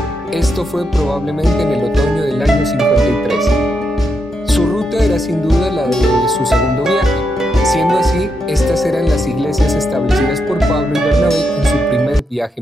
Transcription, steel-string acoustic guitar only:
Already playing: E3 G3 C#4 G4
0.27 G3
0.42 E2 C#4
0.77 G4
0.92 G2
1.27 F#2
1.45 E2 G#3 D4 G#4
1.79 D4
1.96 E3
2.31 G#3
2.47 B2 D4
2.81 G#4
2.98 E3 D4
3.32 G#3
3.48 E2 G#3 D4 G#4
3.81 D4
3.98 E3
4.32 G#3
4.49 B2 D4
4.81 G#4
4.98 E3 D4
5.33 G#3
5.49 A2 G3 C#4 G4
5.85 B3
5.92 C#4
6.01 E3
6.35 G3
6.50 E2 C#4
6.85 G4
7.01 E3 C#4
7.36 G3
7.54 A2 G3 C4 G4
7.89 C4
8.06 E3
8.40 G3
8.58 E2 C4
8.93 G4
9.08 G2
9.43 F#2
9.59 E2 G#3 D4 G#4
9.95 D4
10.12 E3
10.47 G#3
10.61 B2 D4
10.97 G#4
11.14 E3 B3
11.30 D4
11.49 G#3
11.64 E2 G#3 D4 G#4
11.99 D4
12.14 E3

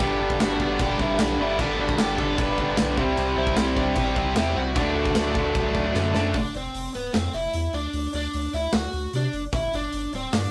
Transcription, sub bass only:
0.00 G1
0.20 G1
0.40 G1
0.80 E1
1.00 G1
1.19 B1
1.39 G1
1.59 G1
1.79 G1
1.99 G1
2.38 E1
2.58 G1
2.78 B1
2.97 C2
3.17 C2
3.36 C2
3.57 C2
3.96 A1
4.16 C2
4.36 E2
4.56 C2
4.76 D2
4.95 D2
5.15 D2
5.55 C2
5.75 D2
5.95 F#2
6.15 F#2
6.34 F1
6.55 F1
6.74 F1
6.95 C1
7.14 F2
7.33 F1
7.54 E2
7.73 D2
7.93 D2
8.14 D2
8.34 D2
8.53 D2
8.73 D2
8.93 D2
9.13 C3
9.33 F#1
9.53 G1
9.73 G1
9.93 G1
10.12 D1
10.33 G2

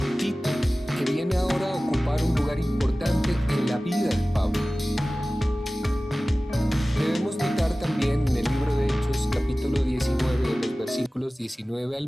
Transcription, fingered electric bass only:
1.94 A#1
3.06 A#1
3.24 A#1
4.11 F1
6.54 A#1
6.72 A#1
8.02 A#1
8.46 A#1
9.33 C2
10.01 C2
10.20 C2

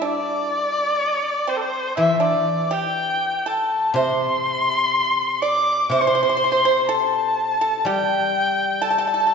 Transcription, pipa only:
0.02 D4
0.76 C#4
0.93 C4
1.47 C4
1.97 E4
2.20 D4
2.71 G4
3.46 A4
3.96 C5
5.42 D5
5.91 C5
6.01 C5
6.07 C5
6.15 C5
6.23 C5
6.29 C5
6.37 C5
6.44 C5
6.52 C5
6.65 C5
6.89 A4
7.61 A4
7.86 G4
8.82 A4
8.91 A4
8.98 A4
9.07 A4
9.14 A4
9.20 A4
9.27 A4

